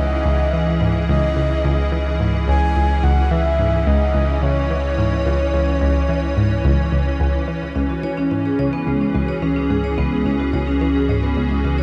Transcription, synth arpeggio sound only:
0.00 0.15 C#2 medium
0.25 0.43 C#2 loud
0.53 0.80 E3 medium
0.81 0.99 G#2 medium
1.09 1.20 C#2 loud
1.37 1.54 C#2 medium
1.64 1.82 C#2 loud
1.92 2.19 E3 medium
2.20 2.38 G#2 medium
2.48 2.58 C#2 loud
2.76 2.93 C#2 medium
3.04 3.21 C#2 loud
3.31 3.58 E3 medium
3.59 3.77 G#2 medium
3.87 3.97 C#2 loud
4.15 4.32 C#2 medium
4.42 4.60 C#2 loud
4.70 4.96 E3 medium
4.98 5.15 G#2 medium
5.26 5.36 C#2 loud
5.53 5.71 C#2 medium
5.81 5.99 C#2 loud
6.09 6.35 E3 medium
6.37 6.54 G#2 medium
6.64 6.75 C#2 medium
6.92 7.10 C#2 medium
7.20 7.38 C#2 loud
7.48 7.74 E3 medium
7.76 7.93 C#2 loud
8.03 8.30 E3 medium
8.31 8.49 G#2 medium
8.59 8.69 C#2 loud
8.87 9.04 C#2 medium
9.14 9.32 C#2 loud
9.42 9.69 E3 medium
9.70 9.88 G#2 medium
9.98 10.08 C#2 loud
10.26 10.43 C#2 medium
10.53 10.71 C#2 loud
10.81 11.07 E3 medium
11.09 11.26 G#2 medium
11.37 11.47 C#2 loud
11.64 11.82 C#2 medium

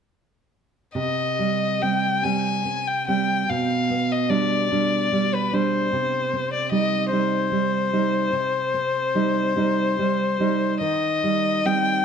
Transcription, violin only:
0.96 1.84 D#5 soft
1.82 2.25 G5 soft
2.24 2.89 G#5 soft
2.87 3.07 G5 soft
3.07 3.51 G5 soft
3.49 4.13 F5 soft
4.12 4.31 D#5 soft
4.30 5.36 D5 soft
5.34 5.55 B4 soft
5.54 6.52 C5 soft
6.53 6.71 D5 soft
6.72 7.10 D#5 soft
7.11 10.77 C5 medium
10.81 11.67 D#5 medium
11.66 12.05 G5 medium

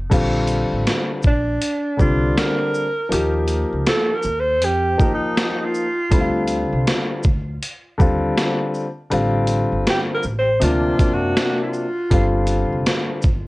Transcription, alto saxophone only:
1.27 1.96 D4 medium
2.01 2.40 F4 medium
2.39 3.50 A#4 loud
3.89 4.16 A4 medium
4.15 4.41 A#4 medium
4.40 4.66 C5 loud
4.65 5.13 G4 loud
5.14 5.66 D#4 medium
5.65 6.76 F4 medium
9.90 10.00 G4 medium
10.14 10.25 A#4 medium
10.38 10.65 C5 loud
10.64 11.15 F4 medium
11.13 11.62 F#4 medium
11.63 12.71 F4 medium

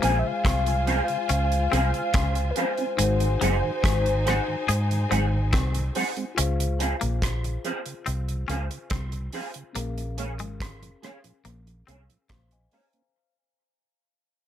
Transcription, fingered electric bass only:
0.04 0.22 A#1 medium
0.45 1.00 C2 loud
1.30 1.66 C#2 loud
1.73 1.91 C2 loud
2.15 2.51 C#2 medium
2.99 3.35 G#1 loud
3.42 3.60 F#1 medium
3.84 4.39 G#1 loud
4.69 5.05 G#2 loud
5.12 5.53 G#1 medium
5.53 5.89 C2 loud
6.39 6.93 C#2 medium
7.03 7.56 A#1 medium
8.08 8.43 C2 medium
8.49 8.68 C#2 medium
8.91 9.28 C2 medium
9.76 10.40 A#1 loud
10.40 10.94 G#1 medium
11.46 11.82 A#1 medium
11.88 12.06 C2 medium
12.30 12.66 A#1 medium

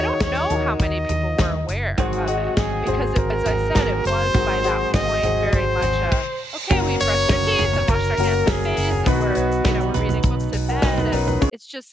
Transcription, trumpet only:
0.00 0.21 C#5 loud
0.22 0.77 C#5 medium
0.82 1.66 D#5 medium
1.99 2.54 F#4 medium
2.58 3.13 G#4 medium
3.18 4.02 A#4 medium
4.07 4.90 C5 loud
4.94 5.56 D#5 loud
5.54 6.42 C5 medium
7.01 7.92 C#5 loud
7.90 8.52 A#4 loud
8.50 9.10 G#4 medium
9.09 9.96 F#4 medium

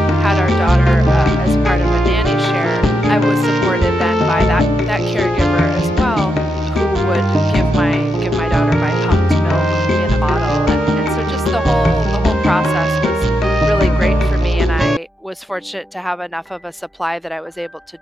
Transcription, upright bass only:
0.00 0.62 F2 medium
0.67 1.23 C2 medium
1.27 2.19 A#1 medium
2.24 2.79 A#2 medium
2.83 3.75 A#2 medium
3.81 4.36 F2 medium
4.39 5.32 A#1 medium
5.38 5.93 F2 medium
5.97 6.89 D#2 medium
6.95 7.50 G2 medium
7.54 8.46 A#1 medium
8.52 9.07 A#2 medium
9.11 10.03 F2 medium
10.08 10.63 A#1 medium
10.67 11.59 D#2 medium
11.65 12.20 A#1 medium
12.25 13.17 D#2 medium
13.22 13.77 A#1 medium
13.82 14.74 A#1 medium
14.79 14.97 A#2 medium

